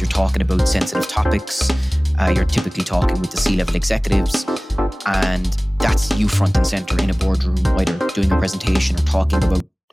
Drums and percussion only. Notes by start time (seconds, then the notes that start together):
0.07 closed hi-hat
0.15 cross-stick, closed hi-hat
0.29 closed hi-hat
0.51 closed hi-hat
0.59 kick, closed hi-hat
0.73 closed hi-hat
0.81 snare
0.95 closed hi-hat
1.03 cross-stick, closed hi-hat
1.17 closed hi-hat
1.39 closed hi-hat
1.47 closed hi-hat
1.61 cross-stick, closed hi-hat
1.70 snare
1.83 closed hi-hat
1.92 closed hi-hat
2.05 closed hi-hat
2.27 closed hi-hat
2.36 kick, closed hi-hat
2.49 closed hi-hat
2.58 snare
2.71 closed hi-hat
2.80 cross-stick, closed hi-hat
2.93 closed hi-hat
3.02 kick
3.15 closed hi-hat
3.24 closed hi-hat
3.37 cross-stick, closed hi-hat
3.46 snare
3.60 closed hi-hat
3.68 cross-stick, closed hi-hat
3.82 closed hi-hat
4.04 closed hi-hat
4.12 kick, closed hi-hat
4.26 closed hi-hat
4.34 snare
4.48 closed hi-hat
4.57 cross-stick, closed hi-hat
4.70 closed hi-hat
4.92 closed hi-hat
5.00 closed hi-hat
5.14 cross-stick, closed hi-hat
5.22 snare
5.36 closed hi-hat
5.45 closed hi-hat
5.58 closed hi-hat
5.80 closed hi-hat
5.89 kick, closed hi-hat
6.02 closed hi-hat
6.11 snare
6.24 closed hi-hat
6.33 cross-stick, closed hi-hat
6.46 closed hi-hat
6.55 kick
6.68 closed hi-hat
6.77 closed hi-hat
6.90 cross-stick, closed hi-hat
6.99 snare
7.12 closed hi-hat
7.21 cross-stick, closed hi-hat
7.34 closed hi-hat
7.57 closed hi-hat
7.65 kick, closed hi-hat
7.79 closed hi-hat
7.87 snare
8.01 closed hi-hat
8.09 cross-stick, closed hi-hat
8.23 closed hi-hat
8.45 closed hi-hat
8.53 closed hi-hat
8.67 cross-stick, closed hi-hat
8.75 snare
8.89 closed hi-hat
8.97 closed hi-hat
9.11 closed hi-hat
9.33 closed hi-hat
9.42 kick, closed hi-hat
9.55 closed hi-hat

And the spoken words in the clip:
You're talking about sensitive topics. Uh, you're typically talking with the C level executives, and that's you front and center in a boardroom, either doing a presentation or talking about